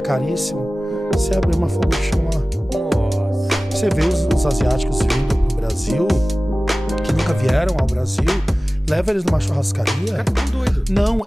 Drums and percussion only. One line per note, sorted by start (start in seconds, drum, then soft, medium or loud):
1.13 kick loud
1.13 closed hi-hat medium
1.33 closed hi-hat medium
1.43 kick medium
1.53 closed hi-hat medium
1.83 kick medium
1.92 snare loud
1.92 clap medium
1.92 closed hi-hat medium
2.12 kick loud
2.12 closed hi-hat medium
2.32 closed hi-hat medium
2.52 closed hi-hat medium
2.72 closed hi-hat medium
2.92 kick loud
2.92 closed hi-hat medium
3.12 closed hi-hat medium
3.51 snare loud
3.51 clap medium
3.51 closed hi-hat medium
3.71 closed hi-hat medium
3.91 kick medium
3.91 closed hi-hat medium
4.01 snare medium
4.01 clap medium
4.11 closed hi-hat medium
4.31 kick loud
4.31 closed hi-hat medium
4.51 closed hi-hat medium
4.61 kick medium
4.71 closed hi-hat medium
5.00 kick medium
5.10 snare loud
5.10 clap medium
5.10 closed hi-hat medium
5.30 kick loud
5.30 closed hi-hat medium
5.50 closed hi-hat medium
5.70 closed hi-hat medium
5.90 closed hi-hat medium
6.10 kick loud
6.10 open hi-hat medium
6.30 closed hi-hat medium
6.69 snare loud
6.69 clap medium
6.69 closed hi-hat medium
6.89 closed hi-hat medium
7.09 kick medium
7.09 closed hi-hat medium
7.19 snare medium
7.19 clap medium
7.29 closed hi-hat medium
7.49 kick loud
7.49 closed hi-hat medium
7.69 closed hi-hat medium
7.79 kick medium
7.89 closed hi-hat medium
8.18 kick medium
8.28 snare loud
8.28 clap medium
8.28 closed hi-hat medium
8.48 kick loud
8.48 closed hi-hat medium
8.68 closed hi-hat medium
8.88 closed hi-hat medium
9.08 closed hi-hat medium
9.28 kick loud
9.28 closed hi-hat medium
9.48 closed hi-hat medium
9.87 snare loud
9.87 clap medium
9.87 closed hi-hat medium
10.07 closed hi-hat medium
10.27 kick medium
10.27 closed hi-hat medium
10.37 snare medium
10.37 clap medium
10.47 closed hi-hat medium
10.67 kick loud
10.67 closed hi-hat medium
10.87 closed hi-hat medium
10.96 kick medium
11.06 closed hi-hat medium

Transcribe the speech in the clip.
caríssimo. Você abre uma fogo de chão lá. Nossa. Você vê os, os asiáticos vindo pro Brasil, que nunca vieram ao Brasil, leva eles numa Os churrascaria. caras ficam doidos. Não,